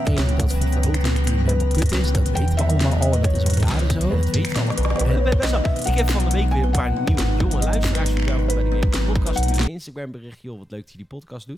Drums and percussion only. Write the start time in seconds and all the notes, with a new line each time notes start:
0.07 kick, closed hi-hat, mid tom
0.18 snare, closed hi-hat
0.29 closed hi-hat
0.40 kick, closed hi-hat
0.51 closed hi-hat
0.61 closed hi-hat
0.72 closed hi-hat
0.83 closed hi-hat, mid tom
0.94 finger snap, closed hi-hat
1.05 snare, closed hi-hat
1.16 finger snap, closed hi-hat
1.27 finger snap, closed hi-hat
1.49 closed hi-hat
1.60 closed hi-hat
1.71 closed hi-hat
1.75 closed hi-hat
1.78 kick, closed hi-hat
1.82 closed hi-hat, mid tom
1.86 closed hi-hat
1.89 snare, closed hi-hat
1.93 closed hi-hat
2.04 closed hi-hat
2.15 kick, closed hi-hat
2.26 closed hi-hat
2.37 closed hi-hat
2.48 closed hi-hat
2.59 finger snap, closed hi-hat
2.70 closed hi-hat
2.81 snare, closed hi-hat
2.91 closed hi-hat
3.02 closed hi-hat
3.13 closed hi-hat
3.24 kick, closed hi-hat
3.35 closed hi-hat
3.46 closed hi-hat
3.50 closed hi-hat
3.54 closed hi-hat
3.57 closed hi-hat, mid tom
3.60 kick, closed hi-hat
3.63 closed hi-hat
3.65 snare, closed hi-hat
3.68 closed hi-hat
3.71 closed hi-hat
3.74 closed hi-hat
3.76 closed hi-hat
3.79 closed hi-hat
3.90 kick, closed hi-hat
4.01 closed hi-hat
4.23 closed hi-hat
4.34 closed hi-hat, mid tom
4.45 finger snap, closed hi-hat
4.52 finger snap, snare, closed hi-hat
4.59 finger snap
4.67 snare, closed hi-hat
4.72 closed hi-hat
4.78 closed hi-hat
4.85 snare
4.90 snare
4.96 snare, closed hi-hat
5.01 snare
5.32 kick, mid tom
5.43 snare, closed hi-hat
5.65 kick
5.76 closed hi-hat
5.79 closed hi-hat
5.82 closed hi-hat
5.84 closed hi-hat
5.87 closed hi-hat
5.98 closed hi-hat
6.09 snare
6.20 closed hi-hat
6.31 closed hi-hat
6.75 kick, closed hi-hat
7.07 kick, mid tom
7.11 mid tom
7.15 snare, closed hi-hat, mid tom
7.18 mid tom
7.22 mid tom
7.26 mid tom
7.40 kick
7.51 closed hi-hat
7.62 closed hi-hat
7.73 closed hi-hat
7.84 snare, mid tom
7.95 finger snap, closed hi-hat
8.06 closed hi-hat
8.17 finger snap
8.20 finger snap
8.22 finger snap
8.25 finger snap
8.28 finger snap
8.50 closed hi-hat
8.83 kick, mid tom
8.94 snare, closed hi-hat
9.15 kick
9.26 closed hi-hat
9.37 closed hi-hat
9.43 closed hi-hat
9.48 closed hi-hat
9.54 closed hi-hat
9.56 finger snap, snare, closed hi-hat
9.63 closed hi-hat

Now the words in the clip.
Eén, dat FIFA Ultimate Team helemaal kut is, dat weten we allemaal al en dat is al jaren zo. Ja, dat weten we allemaal. En- hebben best wel, ik heb van de week weer een paar nieuwe jonge luisteraars verwelkomd bij de Gamers Podcast. Stuur een Instagram berichtje, joh, wat leuk dat je die podcast doet.